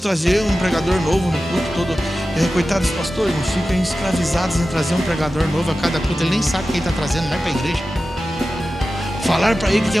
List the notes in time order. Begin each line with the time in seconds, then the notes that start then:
0.27 E1 E2 G#4 E5, kick, open hi-hat
0.49 E1 E2, kick, open hi-hat
0.68 E1 E2 G#4 G5, open hi-hat
0.72 snare
0.88 G1 G2 A#4 G#5, kick
0.92 open hi-hat
1.10 E1 E2 G#4 G5, kick, open hi-hat
1.30 G#4 E5
1.34 E2 E3, open hi-hat
1.55 E1 E2, snare, open hi-hat
1.73 E1 G4 E5
1.77 E2, open hi-hat
1.94 E4 D5
1.98 G1 G2, kick, open hi-hat
2.16 G4 E5, open hi-hat
2.38 E1 E2 E4 B4, open hi-hat
2.43 snare
2.58 E1 B3 A#4
2.63 E2, open hi-hat
2.81 D2 E4 B4, kick, open hi-hat
2.85 D3
2.97 E4 C#5
3.02 E1 E4 D5, open hi-hat
3.06 E2
3.18 snare
3.25 E1 E2, snare, open hi-hat
3.45 G1 G2 G#4 E5, kick, open hi-hat
3.69 E1 E2, kick, open hi-hat
3.89 E1 E2, open hi-hat
4.11 E1 E2, snare, open hi-hat
4.33 G1 G2, kick, open hi-hat
4.55 E1 E2, kick, open hi-hat
4.75 E2 E3, open hi-hat
4.88 snare
4.96 E1 E2, snare, open hi-hat
5.18 E1 E2, open hi-hat
5.40 G1 G2, kick, open hi-hat
5.62 open hi-hat
5.82 E1 E2, snare, open hi-hat
6.03 D2 D3, kick, open hi-hat
6.26 open hi-hat
6.46 E1 E2, kick, open hi-hat
6.59 snare
6.67 snare, open hi-hat
6.89 G1 G2, kick, open hi-hat
7.10 E1 E2 B4 G#5, kick, open hi-hat
7.31 E1 E2, open hi-hat
7.51 E1 E2 B4 A#5, snare, open hi-hat
7.74 G1 G2 D5 B5, kick, open hi-hat
7.95 E1 E2 B4 A#5, kick, open hi-hat
8.17 E2 E3 B4 G#5, open hi-hat
8.37 E1 E2, snare, open hi-hat
8.59 E1 E2 A#4 G#5, open hi-hat
8.80 G1 G2 G#4 G5, kick, open hi-hat
9.02 A#4 G#5, open hi-hat
9.22 E1 E2 G#4 E5, snare, open hi-hat
9.44 E1 E2 E4 D5, open hi-hat
9.65 D2 D3 G#4 E5, kick, open hi-hat
9.87 E1 E2 G#4 G5, open hi-hat